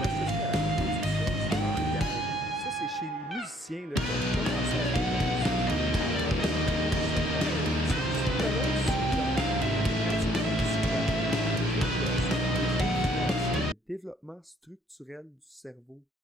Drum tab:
CC |----------------|x---------------|x-x-x-x-x-x-x-x-|x-x-x-x-x-x-x-x-|
RD |x-x-x-x-x-x-x-x-|----------------|----------------|----------------|
SD |----o-------o---|----------------|----o--o----oo--|----o-------oo--|
BD |o-----o---o-----|o---------------|o--o----o-o-----|o--o--o-o-o-----|

CC |x-x-x-x-x-x-x-x-|x-x-x-x-x-x-x-x-|x-x-x-x-x-x-x-x-|
RD |----------------|----------------|----------------|
SD |----o--o----o---|----o-------oo--|----o--o----oo--|
BD |o--o----o-o-----|o--o--o-o-o-----|o--o----o-o-----|